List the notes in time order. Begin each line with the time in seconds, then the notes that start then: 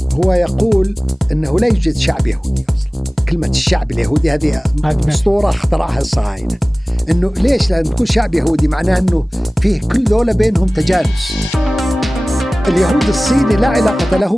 0.00 C2
0.10 closed hi-hat, shaker
0.23 kick, closed hi-hat, shaker
0.35 closed hi-hat
0.47 C2, shaker
0.60 closed hi-hat, shaker
0.72 kick, closed hi-hat, shaker
0.84 closed hi-hat
0.96 C2, shaker
1.09 closed hi-hat, shaker
1.21 kick, closed hi-hat, shaker
1.45 C2, shaker
1.58 closed hi-hat, shaker
1.70 kick, closed hi-hat, shaker
1.95 C2, shaker
2.07 closed hi-hat, shaker
2.19 kick, closed hi-hat, shaker
2.32 closed hi-hat
2.44 C2, shaker
2.57 closed hi-hat, shaker
2.69 kick, closed hi-hat, shaker
2.81 closed hi-hat
2.93 C2, shaker
3.05 closed hi-hat, shaker
3.18 kick, closed hi-hat, shaker
3.42 C2, shaker
3.55 closed hi-hat, shaker
3.67 kick, closed hi-hat, shaker
3.92 A#1, shaker
4.04 closed hi-hat, shaker
4.16 kick, closed hi-hat, shaker
4.29 closed hi-hat
4.41 A#1, shaker
4.53 closed hi-hat, shaker
4.65 kick, closed hi-hat, shaker
4.78 closed hi-hat
4.90 A#1, shaker
5.01 closed hi-hat, shaker
5.14 kick, closed hi-hat, shaker
5.39 A#1, shaker
5.51 closed hi-hat, shaker
5.64 kick, closed hi-hat, shaker
5.88 A#1, shaker
6.01 closed hi-hat, shaker
6.12 kick, closed hi-hat, shaker
6.25 closed hi-hat
6.37 A#1, shaker
6.50 closed hi-hat, shaker
6.61 kick, closed hi-hat, shaker
6.75 closed hi-hat
6.87 A#1, shaker
6.99 closed hi-hat, shaker
7.11 kick, closed hi-hat, shaker
7.35 A#1, shaker
7.48 closed hi-hat, shaker
7.60 kick, closed hi-hat, shaker
7.85 A#1, shaker
7.97 closed hi-hat, shaker
8.10 kick, closed hi-hat, shaker
8.22 closed hi-hat
8.34 A#1, shaker
8.47 closed hi-hat, shaker
8.59 kick, closed hi-hat, shaker
8.71 closed hi-hat
8.83 A#1, shaker
8.96 closed hi-hat, shaker
9.07 kick, closed hi-hat, shaker
9.33 A#1, shaker
9.45 closed hi-hat, shaker
9.57 kick, closed hi-hat, shaker
9.70 closed hi-hat
9.82 A#1, shaker
9.94 closed hi-hat, shaker
10.06 kick, closed hi-hat, shaker
10.19 closed hi-hat
10.31 A#1, shaker
10.43 closed hi-hat, shaker
10.55 kick, closed hi-hat, reverse cymbal, shaker
10.68 closed hi-hat
10.80 A#1, shaker
10.93 closed hi-hat, shaker
11.05 kick, closed hi-hat, shaker
11.17 closed hi-hat
11.29 G#1, shaker
11.42 closed hi-hat, shaker
11.54 C3 C4 D#4 G4 D5, kick, closed hi-hat, shaker
11.66 C4
11.78 C2 C4, open hi-hat, shaker
11.91 closed hi-hat, shaker
12.03 C3, kick, snare, closed hi-hat, shaker
12.15 A#3, closed hi-hat
12.27 C2, open hi-hat, shaker
12.39 C4, closed hi-hat, shaker
12.52 F4, kick, closed hi-hat, shaker
12.65 C4, closed hi-hat
12.77 C2, open hi-hat, shaker
12.89 C4, closed hi-hat, shaker
13.01 C4 D#4 D5, kick, snare, closed hi-hat, shaker
13.14 C4
13.26 C2 C4, open hi-hat, shaker
13.38 closed hi-hat, shaker
13.51 C3 C4 D#4 D5, kick, closed hi-hat, shaker
13.63 A#3
13.75 C2, open hi-hat, shaker
13.87 C4, closed hi-hat, shaker
13.99 F4, kick, snare, closed hi-hat, shaker
14.12 C4, closed hi-hat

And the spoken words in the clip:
هو يقول إنه لا يوجد شعب يهودي أصلا. كلمة الشعب اليهودي هذه أسطورة اخترعها الصهاينة. إنه ليش؟ لأن تقول شعب يهودي معناه إنه فيه كل ذولا بينهم تجانس. اليهود الصيني لا علاقة له